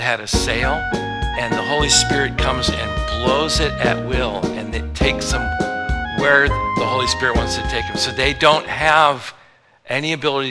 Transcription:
0.33 0.58 F#1 loud
0.33 0.72 A#3 loud
0.33 0.72 C#4 loud
0.33 0.72 F#4 loud
0.33 0.73 A#4 loud
0.33 kick loud
0.33 snare loud
0.33 closed hi-hat medium
0.63 0.94 F#5 medium
0.63 kick medium
0.63 closed hi-hat medium
0.78 0.90 F#1 medium
0.91 1.16 G#1 medium
0.91 1.30 A#3 medium
0.91 1.31 C#4 medium
0.91 1.31 F#4 medium
0.91 1.31 A#4 medium
0.91 1.38 G#5 loud
0.91 snare loud
0.91 closed hi-hat loud
1.22 1.57 F#1 medium
1.22 kick medium
1.22 closed hi-hat medium
1.36 1.51 A#5 loud
1.50 1.70 A#3 medium
1.50 1.70 C#4 medium
1.50 1.70 F#4 medium
1.50 1.71 A#4 medium
1.50 1.59 F#5 medium
1.50 1.96 A#5 loud
1.50 snare loud
1.50 closed hi-hat medium
1.79 1.92 A#1 medium
1.79 1.99 A#3 medium
1.79 1.99 C#4 medium
1.79 2.00 F#4 medium
1.79 2.00 A#4 medium
1.79 kick medium
1.79 closed hi-hat medium
1.95 2.30 A#1 loud
1.95 2.08 F#5 medium
2.09 2.36 A#3 medium
2.09 2.39 C#4 medium
2.09 2.37 F#4 medium
2.09 2.38 A#4 medium
2.09 2.22 F#5 medium
2.09 snare loud
2.09 closed hi-hat medium
2.37 2.62 D#2 medium
2.37 3.08 A#3 medium
2.37 3.09 D#4 medium
2.37 3.09 F#4 medium
2.37 3.09 A#4 medium
2.37 4.10 D#5 medium
2.37 kick loud
2.37 closed hi-hat medium
2.66 2.91 D#2 loud
2.66 snare loud
2.66 closed hi-hat medium
2.97 kick medium
2.97 snare soft
2.97 closed hi-hat medium
3.11 3.23 D#2 medium
3.25 3.49 C#2 medium
3.25 3.64 A#3 medium
3.25 3.64 D#4 medium
3.25 3.65 F#4 medium
3.25 3.65 A#4 medium
3.25 snare loud
3.25 closed hi-hat loud
3.55 3.79 C2 medium
3.55 kick medium
3.55 closed hi-hat medium
3.83 4.08 A#1 medium
3.83 4.03 A#3 medium
3.83 4.04 D#4 medium
3.83 4.04 F#4 medium
3.83 4.04 A#4 medium
3.83 snare loud
3.83 closed hi-hat medium
4.13 4.37 D#3 medium
4.13 4.33 A#3 medium
4.13 4.33 D#4 medium
4.13 4.33 F#4 medium
4.13 4.33 A#4 medium
4.13 kick medium
4.13 closed hi-hat medium
4.42 4.66 D#2 medium
4.42 4.81 A#3 medium
4.42 4.81 D#4 medium
4.42 4.82 F#4 medium
4.42 4.82 A#4 loud
4.42 snare loud
4.42 closed hi-hat medium
4.72 4.96 D2 medium
4.72 closed hi-hat medium
5.01 5.25 D#2 loud
5.01 5.40 C4 loud
5.01 5.40 D#4 loud
5.01 5.40 G#4 loud
5.01 5.41 C5 loud
5.01 kick loud
5.01 snare loud
5.01 closed hi-hat medium
5.30 6.07 F#5 medium
5.30 kick medium
5.30 closed hi-hat medium
5.45 5.57 D#2 medium
5.59 5.84 F2 medium
5.59 5.98 C4 medium
5.59 5.98 D#4 medium
5.59 5.98 G#4 medium
5.59 5.99 C5 medium
5.59 snare loud
5.59 closed hi-hat loud
5.89 6.25 D#2 medium
5.89 kick medium
5.89 closed hi-hat medium
6.05 6.19 G#5 medium
6.18 6.38 C4 medium
6.18 6.38 D#4 medium
6.18 6.38 G#4 medium
6.18 6.38 C5 medium
6.18 6.33 A#5 loud
6.18 snare loud
6.18 closed hi-hat medium
6.46 6.59 G#2 medium
6.46 6.67 C4 medium
6.46 6.67 D#4 medium
6.46 6.67 G#4 medium
6.46 6.68 C5 medium
6.46 kick medium
6.46 closed hi-hat medium
6.50 7.11 C6 loud
6.63 6.98 G#2 medium
6.76 7.15 C4 medium
6.76 7.16 D#4 medium
6.76 7.16 G#4 medium
6.76 7.16 D#5 medium
6.76 snare loud
6.76 closed hi-hat medium
7.06 7.30 E2 medium
7.06 7.37 A#5 loud
7.06 closed hi-hat medium
7.34 7.59 F2 loud
7.34 7.73 C4 loud
7.34 7.74 F4 medium
7.34 7.74 G#4 medium
7.34 7.75 C5 loud
7.34 9.08 G#5 loud
7.34 kick loud
7.34 snare loud
7.34 closed hi-hat medium
7.64 kick medium
7.64 snare soft
7.64 closed hi-hat medium
7.80 7.91 F2 loud
7.94 8.18 F2 medium
7.94 8.33 C4 medium
7.94 8.33 F4 medium
7.94 8.33 G#4 medium
7.94 8.34 C5 medium
7.94 snare loud
7.94 closed hi-hat loud
8.22 8.47 D#2 medium
8.22 kick medium
8.22 closed hi-hat medium
8.51 8.71 C4 medium
8.51 8.72 F4 medium
8.51 8.72 G#4 medium
8.51 8.72 C5 loud
8.51 snare loud
8.51 closed hi-hat medium
8.67 8.79 C#2 medium
8.81 8.93 C2 medium
8.81 9.01 C4 medium
8.81 9.01 F4 medium
8.81 9.01 G#4 medium
8.81 9.02 C5 medium
8.81 kick medium
8.81 closed hi-hat medium
8.96 9.08 G#2 medium
9.10 9.49 C4 medium
9.10 9.49 F4 medium
9.10 9.50 G#4 medium
9.10 9.50 C5 loud
9.10 snare loud
9.10 closed hi-hat loud
9.25 9.37 G#1 loud
9.40 9.52 D#2 medium
9.40 closed hi-hat medium

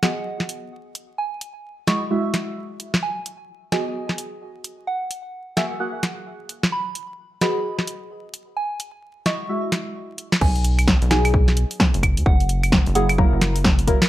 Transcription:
0.03 0.94 B3 medium
0.03 0.94 F#4 medium
0.03 0.94 G#4 medium
0.03 0.94 D#5 medium
0.03 0.33 F#5 medium
0.03 snare medium
0.03 closed hi-hat medium
0.40 snare soft
0.49 closed hi-hat medium
0.95 closed hi-hat medium
1.18 1.40 G#5 medium
1.41 closed hi-hat medium
1.87 1.96 G#3 medium
1.87 1.96 E4 medium
1.87 1.96 F#4 medium
1.87 1.96 D#5 medium
1.87 2.18 C#6 medium
1.87 snare medium
1.87 closed hi-hat medium
2.10 3.02 G#3 medium
2.10 3.02 E4 medium
2.10 3.02 F#4 medium
2.10 3.02 E5 medium
2.34 snare soft
2.34 closed hi-hat medium
2.80 closed hi-hat medium
2.94 snare medium
3.03 3.25 G#5 medium
3.26 closed hi-hat medium
3.72 4.86 B3 medium
3.72 4.86 F#4 medium
3.72 4.86 G#4 medium
3.72 4.86 D#5 medium
3.72 4.02 G#5 medium
3.72 snare medium
3.72 closed hi-hat medium
4.09 snare soft
4.18 closed hi-hat medium
4.64 closed hi-hat medium
4.87 5.09 F#5 medium
5.11 closed hi-hat medium
5.57 5.65 A#3 medium
5.57 5.65 F#4 medium
5.57 5.65 G#4 medium
5.57 5.65 E5 medium
5.57 5.87 F#5 medium
5.57 snare medium
5.57 closed hi-hat medium
5.80 6.71 A#3 medium
5.80 6.71 F#4 medium
5.80 6.71 G#4 medium
5.80 6.71 F#5 medium
6.03 snare soft
6.03 closed hi-hat medium
6.49 closed hi-hat medium
6.63 snare medium
6.72 6.94 B5 medium
6.95 closed hi-hat medium
7.41 8.33 B3 medium
7.41 8.33 F#4 medium
7.41 8.33 G#4 medium
7.41 8.33 D#5 medium
7.41 7.72 B5 medium
7.41 snare medium
7.41 closed hi-hat medium
7.79 snare soft
7.87 closed hi-hat loud
8.34 closed hi-hat medium
8.57 8.79 G#5 medium
8.80 closed hi-hat loud
9.26 9.35 G#3 medium
9.26 9.35 E4 medium
9.26 9.35 F#4 medium
9.26 9.35 D#5 medium
9.26 9.56 C#6 medium
9.26 snare medium
9.26 closed hi-hat medium
9.49 10.16 G#3 medium
9.49 10.17 E4 medium
9.49 10.17 F#4 medium
9.49 10.17 E5 medium
9.72 snare medium
9.72 closed hi-hat loud
10.18 closed hi-hat medium
10.32 snare medium
10.41 10.95 B1 loud
10.41 10.63 G#5 loud
10.41 kick loud
10.41 crash loud
10.56 closed hi-hat soft
10.64 closed hi-hat loud
10.79 closed hi-hat medium
10.79 claves medium
10.88 kick loud
10.88 snare loud
11.02 11.65 B1 medium
11.02 closed hi-hat soft
11.10 12.25 F#3 medium
11.10 12.25 B3 medium
11.10 12.25 D#4 medium
11.10 12.25 G#4 medium
11.10 11.41 G#5 medium
11.10 snare medium
11.10 closed hi-hat loud
11.25 closed hi-hat medium
11.25 claves medium
11.34 kick loud
11.48 snare soft
11.57 closed hi-hat loud
11.71 closed hi-hat medium
11.80 kick loud
11.80 snare loud
11.94 12.19 F#1 medium
11.94 closed hi-hat medium
12.03 kick medium
12.03 closed hi-hat medium
12.03 claves medium
12.17 12.24 D#2 medium
12.17 closed hi-hat medium
12.26 12.80 F#1 loud
12.26 12.48 F#5 loud
12.26 kick loud
12.40 closed hi-hat soft
12.49 closed hi-hat loud
12.63 closed hi-hat medium
12.63 claves medium
12.72 kick loud
12.72 snare loud
12.86 13.26 F#1 medium
12.86 closed hi-hat soft
12.95 13.04 F#3 medium
12.95 13.04 A#3 medium
12.95 13.04 E4 medium
12.95 13.04 G#4 loud
12.95 13.25 F#5 medium
12.95 closed hi-hat loud
13.09 closed hi-hat medium
13.09 claves medium
13.18 13.86 F#3 medium
13.18 13.86 A#3 medium
13.18 13.86 E4 medium
13.18 13.86 A#4 loud
13.18 kick loud
13.32 13.95 F#1 medium
13.41 snare medium
13.41 closed hi-hat loud
13.56 closed hi-hat medium
13.64 kick loud
13.64 snare loud
13.79 closed hi-hat medium
13.88 13.96 F#3 medium
13.88 13.96 A#3 medium
13.88 13.96 E4 medium
13.88 13.96 A#4 medium
13.88 kick medium
13.88 closed hi-hat medium
14.02 snare medium
14.02 closed hi-hat medium

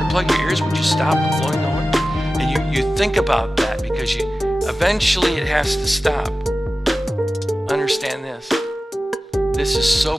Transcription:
0.00 0.09 D#3 medium
0.00 2.73 G3 medium
0.00 2.73 G4 medium
0.00 2.73 C5 medium
0.00 2.73 D#5 loud
0.00 0.27 A5 medium
0.00 0.27 A#5 medium
0.09 0.48 G1 loud
0.09 0.48 D#3 medium
0.29 0.59 C6 medium
0.29 snare loud
0.29 clap loud
0.29 closed hi-hat medium
0.50 1.49 G2 loud
0.50 0.69 D#3 medium
0.50 closed hi-hat medium
0.61 0.89 A#5 medium
0.70 0.90 D#3 medium
0.70 closed hi-hat soft
0.77 closed hi-hat medium
0.84 closed hi-hat medium
0.91 1.10 D#3 medium
0.91 1.08 A5 medium
0.91 closed hi-hat medium
1.11 1.41 G2 loud
1.11 1.41 C3 loud
1.11 1.41 D#3 loud
1.11 1.51 D#3 loud
1.11 1.29 G5 loud
1.11 1.50 G5 loud
1.11 closed hi-hat medium
1.32 1.90 A#5 medium
1.32 closed hi-hat medium
1.32 open hi-hat medium
1.38 closed hi-hat medium
1.43 closed hi-hat medium
1.48 closed hi-hat medium
1.53 1.72 G2 loud
1.53 1.71 D#3 medium
1.53 2.11 F5 medium
1.53 closed hi-hat medium
1.73 2.13 F1 loud
1.73 2.13 D#3 medium
1.94 2.32 C6 medium
1.94 snare loud
1.94 clap loud
1.94 closed hi-hat medium
2.14 2.34 G1 loud
2.14 2.33 D#3 medium
2.14 2.53 G5 medium
2.35 2.55 G1 loud
2.35 2.54 D#3 medium
2.35 2.52 G5 medium
2.35 closed hi-hat medium
2.55 2.75 G1 loud
2.55 2.76 D#3 medium
2.55 2.75 F5 medium
2.55 cross-stick medium
2.55 closed hi-hat medium
2.76 2.96 G1 loud
2.76 3.15 G4 loud
2.76 closed hi-hat medium
2.96 3.16 G1 loud
2.96 closed hi-hat medium
3.17 3.37 G1 loud
3.17 3.56 A#4 medium
3.17 closed hi-hat medium
3.38 3.77 G1 loud
3.58 3.88 C5 medium
3.58 snare loud
3.58 clap loud
3.58 closed hi-hat medium
3.79 4.62 G1 loud
3.79 closed hi-hat medium
3.90 4.18 A#4 medium
3.99 closed hi-hat soft
4.06 closed hi-hat medium
4.13 closed hi-hat medium
4.19 4.37 A4 medium
4.19 closed hi-hat medium
4.40 4.58 G4 loud
4.40 closed hi-hat medium
4.61 4.73 D2 loud
4.61 5.19 A4 medium
4.61 open hi-hat medium
4.72 4.81 G1 loud
4.81 5.01 G1 loud
4.81 closed hi-hat medium
5.02 5.35 G1 loud
5.23 5.61 A#4 medium
5.23 snare loud
5.23 clap medium
5.23 closed hi-hat medium
5.33 5.43 D3 loud
5.43 5.63 G1 loud
5.63 5.83 G1 loud
5.63 5.81 G4 medium
5.63 closed hi-hat medium
5.84 6.04 G1 loud
5.84 closed hi-hat medium
6.05 6.24 G1 loud
6.05 6.43 A4 loud
6.05 closed hi-hat medium
6.25 6.45 G1 loud
6.25 closed hi-hat medium
6.46 6.66 G1 loud
6.46 6.84 A#4 medium
6.46 closed hi-hat medium
6.66 7.06 G1 loud
6.87 7.17 C5 medium
6.87 snare loud
6.87 clap medium
6.87 closed hi-hat medium
7.07 7.67 G2 loud
7.07 closed hi-hat medium
7.18 7.47 A#4 medium
7.28 closed hi-hat soft
7.35 closed hi-hat medium
7.42 closed hi-hat medium
7.48 7.66 A4 medium
7.48 closed hi-hat medium
7.69 7.86 G4 loud
7.69 closed hi-hat medium
7.90 8.48 A4 medium
7.90 closed hi-hat medium
7.90 open hi-hat medium
7.95 closed hi-hat medium
8.01 closed hi-hat medium
8.05 closed hi-hat medium
8.10 closed hi-hat medium
8.51 8.90 A#4 medium
8.51 snare loud
8.51 clap loud
8.51 closed hi-hat medium
8.92 9.10 G4 medium
8.92 closed hi-hat medium
9.13 cross-stick medium
9.13 closed hi-hat medium
9.33 9.53 G1 loud
9.33 9.72 G4 loud
9.33 closed hi-hat medium
9.54 9.74 G1 loud
9.54 closed hi-hat medium
9.75 9.94 G1 loud
9.75 10.13 A#4 medium
9.75 closed hi-hat medium
9.95 10.14 G1 loud

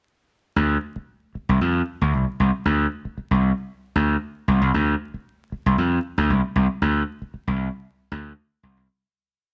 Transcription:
0.56 0.76 D2 medium
0.96 muted slap bass stroke soft
1.35 muted slap bass stroke soft
1.49 1.58 C2 medium
1.61 1.81 F2 medium
2.01 2.14 D2 medium
2.14 2.24 C2 medium
2.40 2.50 C2 medium
2.65 2.85 D2 medium
3.05 muted slap bass stroke soft
3.18 muted slap bass stroke soft
3.31 3.51 C2 medium
3.96 4.16 D2 medium
4.48 4.58 C2 medium
4.61 4.71 C2 medium
4.74 4.94 D2 loud
5.14 muted slap bass stroke soft
5.52 muted slap bass stroke soft
5.66 5.75 C2 medium
5.78 5.98 F2 loud
6.18 6.31 D2 medium
6.30 6.41 C2 medium
6.56 6.66 C2 medium
6.82 7.02 D2 medium
7.22 muted slap bass stroke soft
7.34 muted slap bass stroke soft
7.47 7.67 C2 medium
8.12 8.32 D2 medium
8.63 8.74 C2 medium
8.77 8.86 C2 medium

